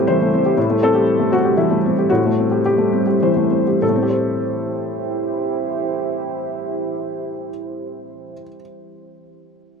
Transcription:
Already playing: A2 G3 A3 C4 E4 F#4 G4 C5
0.07 E3 C5
0.22 A3
0.33 C4
0.46 G4
0.57 A2
0.70 A3
0.83 C4 A4
0.95 G4
1.20 A3
1.31 C4 F#4
1.45 G4
1.57 E3 E4
1.71 A3
1.86 C4
1.98 G4
2.08 A2 G3 E4 F#4 C5
2.26 A3
2.38 C4
2.52 G4
2.66 G4
2.78 A3
2.93 C4
3.07 G4
3.22 E3 C5
3.37 A3
3.51 C4
3.67 G4
3.82 A2 E4 G4 A4 C5
3.89 A3
3.96 C4
4.02 G4
4.09 C5

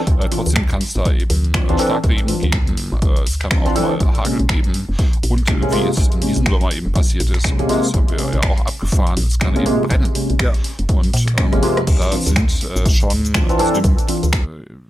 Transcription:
0.07 D2, kick, closed hi-hat
0.22 closed hi-hat
0.31 E3 C4 D4 F4, open hi-hat
0.46 D2, closed hi-hat
0.56 finger snap, kick, closed hi-hat
0.71 closed hi-hat
0.81 open hi-hat
0.95 A1
1.05 kick, closed hi-hat
1.20 closed hi-hat
1.30 D2, open hi-hat
1.44 closed hi-hat
1.54 E3 C4 D4 F4, finger snap, kick, closed hi-hat
1.68 D2 E3 C4 D4 F4, closed hi-hat
1.78 E3 C4 D4 A4, open hi-hat
2.04 D2, kick, closed hi-hat
2.18 closed hi-hat
2.28 E3 C4 D4 F4, open hi-hat
2.43 D2, closed hi-hat
2.52 finger snap, kick, closed hi-hat
2.67 closed hi-hat
2.77 open hi-hat
2.92 A1
3.02 kick, closed hi-hat
3.17 closed hi-hat
3.27 D2, open hi-hat
3.41 finger snap, closed hi-hat
3.50 E3 C4 D4 F4, finger snap, kick, closed hi-hat
3.65 C2 E3 C4 D4 F4, closed hi-hat
3.75 E3 C4 D4 A4, open hi-hat
4.00 A#1, kick, closed hi-hat
4.15 closed hi-hat
4.24 C3 G#3 A#3 C#4, open hi-hat
4.39 A#1, closed hi-hat
4.49 finger snap, kick, closed hi-hat
4.64 closed hi-hat
4.74 open hi-hat
4.89 F1
4.99 kick, closed hi-hat
5.13 closed hi-hat
5.23 A#1, open hi-hat
5.38 closed hi-hat
5.47 C3 G#3 A#3 C#4, finger snap, kick, closed hi-hat
5.62 A#1 C3 G#3 A#3 C#4, closed hi-hat
5.72 C3 G#3 A#3 F4, open hi-hat
5.97 A#1, kick, closed hi-hat
6.12 closed hi-hat
6.21 C3 G#3 A#3 C#4, open hi-hat
6.36 A#1, closed hi-hat
6.46 finger snap, kick, closed hi-hat
6.61 closed hi-hat
6.71 open hi-hat
6.85 F1
6.95 kick, closed hi-hat
7.10 closed hi-hat
7.20 A#1, open hi-hat
7.34 finger snap, closed hi-hat
7.44 C3 G#3 A#3 C#4, finger snap, kick, closed hi-hat
7.59 A#1 C3 G#3 A#3 C#4, closed hi-hat
7.69 C3 G#3 A#3 F4, open hi-hat
7.94 A#1, kick, closed hi-hat
8.08 closed hi-hat
8.18 C3 G#3 A#3 C#4, open hi-hat
8.33 A#1, closed hi-hat
8.43 finger snap, kick, closed hi-hat
8.58 closed hi-hat
8.68 open hi-hat
8.82 F1
8.92 kick, closed hi-hat
9.07 closed hi-hat
9.17 A#1, open hi-hat
9.31 closed hi-hat
9.41 C3 G#3 A#3 C#4, finger snap, kick, closed hi-hat
9.55 A#1 C3 G#3 A#3 C#4, closed hi-hat
9.65 C3 G#3 A#3 F4, open hi-hat
9.91 A#1, kick, closed hi-hat
10.05 closed hi-hat
10.15 C3 G#3 A#3 C#4, open hi-hat
10.30 A#1, closed hi-hat
10.39 finger snap, kick, closed hi-hat
10.54 closed hi-hat
10.64 open hi-hat
10.79 F1, closed hi-hat
10.89 kick, closed hi-hat
11.03 open hi-hat
11.13 A#2, open hi-hat
11.28 finger snap, closed hi-hat
11.38 C3 G#3 A#3 C#4, finger snap, kick, cross-stick, closed hi-hat
11.52 G#1 C3 G#3 A#3 C#4, cross-stick, closed hi-hat
11.62 C3 G#3 A#3 F4, open hi-hat
11.77 cross-stick, closed hi-hat
11.87 D2, kick, closed hi-hat, crash, shaker
12.02 closed hi-hat, shaker
12.11 E3 C4 D4 F4, open hi-hat
12.26 D2, closed hi-hat, shaker
12.36 finger snap, kick, closed hi-hat, shaker
12.51 closed hi-hat, shaker
12.61 open hi-hat
12.76 A1, shaker
12.86 kick, closed hi-hat, shaker
13.00 closed hi-hat, shaker
13.10 D2, open hi-hat
13.25 closed hi-hat, shaker
13.34 E3 C4 D4 F4, finger snap, kick, closed hi-hat, shaker
13.49 C2 E3 C4 D4 F4, closed hi-hat, shaker
13.59 E3 C4 D4 A4, open hi-hat
13.75 shaker
13.84 D2, kick, closed hi-hat, shaker
13.98 closed hi-hat, shaker
14.08 E3 C4 D4 F4, open hi-hat
14.23 D2, closed hi-hat, shaker
14.33 finger snap, kick, closed hi-hat, shaker

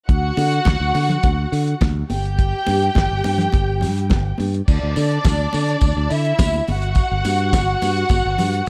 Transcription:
0.09 D2 F#4 F#5, kick, closed hi-hat
0.37 D3, open hi-hat, muted conga
0.52 closed hi-hat
0.65 D2, kick, snare, clap, closed hi-hat, high conga
0.80 D2
0.95 D3, open hi-hat, muted conga
1.09 closed hi-hat, low conga
1.23 D2, kick, closed hi-hat, muted conga
1.52 D3, open hi-hat
1.68 closed hi-hat
1.81 D2, kick, snare, clap, closed hi-hat, high conga
2.10 G1 G4 G5, open hi-hat, high conga
2.25 closed hi-hat
2.39 kick, closed hi-hat
2.67 G2, open hi-hat, muted conga
2.82 closed hi-hat
2.95 G1, kick, snare, clap, closed hi-hat, high conga
3.11 G1
3.24 G2, open hi-hat, muted conga
3.38 closed hi-hat, low conga
3.52 G1, kick, closed hi-hat, muted conga
3.81 G2, open hi-hat, low conga
3.98 closed hi-hat
4.10 G1, kick, snare, clap, closed hi-hat, high conga
4.38 G2, open hi-hat, high conga
4.54 closed hi-hat
4.68 D2 D4 D5, kick, crash, tambourine
4.83 D2
4.96 D3, open hi-hat, tambourine, muted conga
5.12 closed hi-hat
5.25 D2, kick, snare, clap, closed hi-hat, tambourine, high conga
5.53 D3, open hi-hat, tambourine, muted conga
5.69 closed hi-hat
5.81 D2, kick, closed hi-hat, tambourine, muted conga
5.97 D2
6.10 D3 E4 E5, open hi-hat, tambourine
6.25 closed hi-hat
6.39 D2, kick, snare, clap, closed hi-hat, tambourine, high conga
6.54 high conga
6.68 G1 F#4 F#5, open hi-hat, high conga
6.82 closed hi-hat
6.95 kick, closed hi-hat, tambourine
7.11 G1
7.25 G2, open hi-hat, tambourine, muted conga
7.39 closed hi-hat
7.53 G1, kick, snare, clap, closed hi-hat, tambourine, high conga
7.82 G2, open hi-hat, tambourine, muted conga
7.97 closed hi-hat
8.09 G1, kick, closed hi-hat, tambourine, muted conga
8.25 G1
8.38 G2, open hi-hat, tambourine, muted conga, low conga
8.53 closed hi-hat

